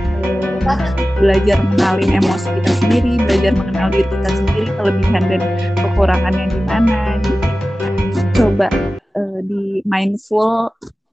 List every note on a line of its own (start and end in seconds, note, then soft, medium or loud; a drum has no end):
0.00 0.17 F3 medium
0.00 0.17 F4 medium
0.00 0.17 F5 medium
0.04 0.56 D2 loud
0.04 high conga soft
0.23 0.39 B3 medium
0.23 0.39 B4 medium
0.23 0.39 D5 medium
0.23 cowbell loud
0.23 high conga soft
0.23 low agogo loud
0.23 claves medium
0.42 0.73 B3 medium
0.42 0.73 B4 medium
0.42 0.73 D5 medium
0.42 high conga soft
0.42 low agogo medium
0.61 1.47 C2 loud
0.61 cowbell medium
0.61 high conga medium
0.79 1.09 E3 medium
0.79 1.10 E4 medium
0.79 1.10 E5 medium
0.79 cowbell medium
0.79 high conga medium
0.97 cowbell loud
0.97 high conga soft
0.97 low agogo loud
0.97 claves medium
1.16 1.31 G3 medium
1.16 1.31 G4 medium
1.16 1.31 B4 medium
1.16 high conga soft
1.34 1.50 G3 medium
1.34 1.50 G4 medium
1.34 1.50 B4 medium
1.34 cowbell medium
1.34 high conga loud
1.34 low agogo medium
1.53 2.05 G2 loud
1.53 1.83 E3 medium
1.53 1.84 E4 medium
1.53 1.84 E5 medium
1.53 cowbell medium
1.53 high conga soft
1.53 low conga medium
1.53 low agogo loud
1.53 claves medium
1.72 cowbell loud
1.72 high conga soft
1.90 2.20 G3 medium
1.90 2.21 G4 medium
1.90 2.21 B4 medium
1.90 high conga soft
1.90 low agogo medium
2.08 2.95 G2 loud
2.08 cowbell medium
2.08 high conga medium
2.08 low agogo loud
2.08 claves medium
2.26 2.42 F3 medium
2.26 2.42 F4 medium
2.26 2.43 F5 medium
2.26 high conga medium
2.45 2.76 F3 medium
2.45 2.76 F4 medium
2.45 2.76 F5 medium
2.45 cowbell loud
2.45 high conga soft
2.45 low agogo medium
2.64 high conga soft
2.64 low agogo medium
2.81 3.12 F3 medium
2.81 3.13 F4 medium
2.81 3.13 F5 medium
2.81 cowbell medium
2.81 high conga loud
2.81 low agogo loud
2.81 claves medium
3.01 3.52 D2 medium
3.01 high conga soft
3.19 3.34 B3 medium
3.19 3.34 B4 medium
3.19 3.34 D5 medium
3.19 cowbell loud
3.19 high conga soft
3.19 low agogo loud
3.19 claves medium
3.37 3.68 B3 medium
3.37 3.68 B4 medium
3.37 3.68 D5 medium
3.37 high conga soft
3.37 low agogo medium
3.56 4.42 C2 medium
3.56 cowbell medium
3.56 high conga medium
3.74 4.05 E3 medium
3.74 4.05 E4 medium
3.74 4.05 E5 medium
3.74 cowbell medium
3.74 high conga medium
3.92 cowbell loud
3.92 high conga soft
3.92 low agogo medium
3.92 claves medium
4.11 4.26 G3 medium
4.11 4.27 G4 medium
4.11 4.27 B4 medium
4.11 high conga soft
4.29 4.45 G3 medium
4.29 4.45 G4 medium
4.29 4.45 B4 medium
4.29 cowbell medium
4.29 high conga loud
4.29 low agogo loud
4.47 4.99 G2 medium
4.47 4.78 E3 medium
4.47 4.79 E4 loud
4.47 4.79 E5 medium
4.47 cowbell medium
4.47 high conga soft
4.47 low conga loud
4.47 low agogo loud
4.47 claves medium
4.66 cowbell loud
4.66 high conga soft
4.66 low conga medium
4.85 5.15 G3 medium
4.85 5.16 G4 medium
4.85 5.16 B4 medium
4.85 high conga soft
4.85 low agogo medium
5.03 5.90 G2 loud
5.03 cowbell medium
5.03 high conga medium
5.03 low timbale medium
5.03 low agogo loud
5.03 claves medium
5.21 5.37 F3 medium
5.21 5.37 F4 medium
5.21 5.37 F5 medium
5.21 high conga medium
5.40 5.71 F3 medium
5.40 5.71 F4 medium
5.40 5.71 F5 medium
5.40 cowbell loud
5.40 high conga soft
5.40 low agogo medium
5.58 high conga soft
5.58 low agogo medium
5.77 6.07 F3 medium
5.77 6.07 F4 medium
5.77 6.08 F5 medium
5.77 cowbell medium
5.77 high conga loud
5.77 low agogo loud
5.77 claves medium
5.96 6.47 D2 medium
5.96 high conga soft
6.14 6.29 B3 medium
6.14 6.29 B4 medium
6.14 6.30 D5 medium
6.14 cowbell loud
6.14 high conga soft
6.14 low agogo loud
6.14 claves medium
6.32 6.63 B3 medium
6.32 6.63 B4 medium
6.32 6.64 D5 medium
6.32 high conga soft
6.32 low agogo medium
6.50 7.37 C2 medium
6.50 cowbell medium
6.50 high conga medium
6.68 7.00 E3 medium
6.68 7.00 E4 medium
6.68 7.00 E5 medium
6.68 cowbell medium
6.68 high conga medium
6.87 cowbell loud
6.87 high conga soft
6.87 low agogo loud
6.87 claves medium
7.05 7.21 G3 medium
7.05 7.21 G4 medium
7.05 7.22 B4 medium
7.05 high conga soft
7.24 7.40 G3 medium
7.24 7.40 G4 medium
7.24 7.40 B4 medium
7.24 cowbell medium
7.24 high conga medium
7.24 low agogo medium
7.42 7.95 G2 medium
7.42 7.73 E3 medium
7.42 7.73 E4 medium
7.42 7.73 E5 medium
7.42 cowbell medium
7.42 high conga soft
7.42 low conga medium
7.42 low agogo loud
7.42 claves medium
7.61 cowbell loud
7.61 high conga soft
7.61 low conga medium
7.80 8.10 G3 medium
7.80 8.10 G4 medium
7.80 8.11 B4 medium
7.80 high conga soft
7.80 low agogo medium
7.98 8.33 G2 medium
7.98 cowbell medium
7.98 high conga medium
7.98 low agogo loud
7.98 claves medium
8.17 8.32 F3 medium
8.17 8.32 F4 medium
8.17 8.32 F5 medium
8.17 high conga medium
8.34 8.49 G1 loud
8.34 8.47 D4 loud
8.34 8.47 F4 medium
8.34 8.47 G4 medium
8.34 cowbell loud
8.34 high conga loud
8.34 high timbale loud
8.34 claves loud
8.71 8.86 G1 loud
8.71 8.84 D4 loud
8.71 8.84 F4 loud
8.71 8.84 G4 loud
8.71 cowbell loud
8.71 high conga loud
8.71 high timbale loud
8.71 claves loud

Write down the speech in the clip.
eh, belajar mengenalin emosi kita sendiri, belajar mengenal diri kita sendiri, kelebihan dan kekurangannya di mana. Jadi coba eh, di mindful